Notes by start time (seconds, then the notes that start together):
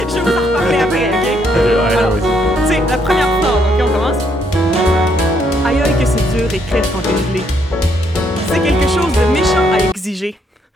Already playing: B1 C#4 F#4 A#4
0.11 D#3 G#3 C#4 F#4 A#4, snare, open hi-hat
0.24 A#3 A#4, open hi-hat
0.56 G#1 D#3 F#3 G#3 C#4 F#4 A#4, open hi-hat
0.90 E3 E4, closed hi-hat
1.11 F#3 F#4, open hi-hat
1.22 G#3 G#4, snare, closed hi-hat
1.43 A#3 A#4, kick, ride
1.56 G#1 D#3 G#3 C#4 F#4 A#4
1.90 closed hi-hat
2.11 kick, open hi-hat
2.20 F#3 F#4, open hi-hat
2.42 D#3 G#3 C#4 F#4 A#4, kick
2.54 G#1 D#3 D#4, open hi-hat
2.75 A#2 E3 D#4 G#4 B4
2.88 closed hi-hat
3.07 F#3 F#4, open hi-hat
3.21 closed hi-hat
3.40 G#3 G#4, snare, ride
3.54 C#2
3.86 A3 D4 D#4 F#4 C5, open hi-hat
4.07 G#3 C#4 D4 F4 B4
4.20 closed hi-hat
4.41 G2, open hi-hat
4.52 F#2 E3 E4, ride
4.73 F#3 F#4, muted upright bass stroke, snare, ride
4.84 E2 A3 D4 G#4 C#5 E5, hi-hat pedal
5.07 ride
5.17 D2 E3 E4, hi-hat pedal, ride
5.38 C#3 C#4, ride
5.52 C#2, ride
5.73 kick
5.83 B1 C#3 G#3 F#4 B4 D5, hi-hat pedal, ride
6.06 kick
6.18 A1, hi-hat pedal, ride
6.39 ride
6.50 F#1, ride
6.71 G#3 C#4 F#4 B4 D5, kick
6.83 A1, hi-hat pedal, ride
6.95 snare
7.04 E3 A3 D4 G#4 B4, snare, ride
7.16 B1, hi-hat pedal
7.37 muted upright bass stroke, snare, ride
7.49 C#2, ride
7.70 F#3 B3 E4 A4 C#5, muted upright bass stroke, kick
7.82 E2, hi-hat pedal, ride
8.03 ride
8.15 G#2 F#3 B3 E4 A4 C#5, hi-hat pedal, ride
8.36 snare, ride
8.48 F#2 E3 F#3 B3 E4 A4 C#5, ride
8.69 F#3 F#4, kick, crash
8.81 E2, hi-hat pedal
9.02 ride
9.13 D2 G#3 G#4, hi-hat pedal, ride
9.35 F#3 F#4, snare, ride
9.46 C#2 C#3 G#3 F#4 B4 D5, ride
9.68 muted upright bass stroke
9.79 A1, hi-hat pedal, ride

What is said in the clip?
je vais vous en reparler après, ok? Ok, Alors, vas-y. Tu sais, la première phrase, ok, on commence? Aïe aïe que c'est dur écrire quand t'es gelé. C'est quelque chose de méchant à exiger.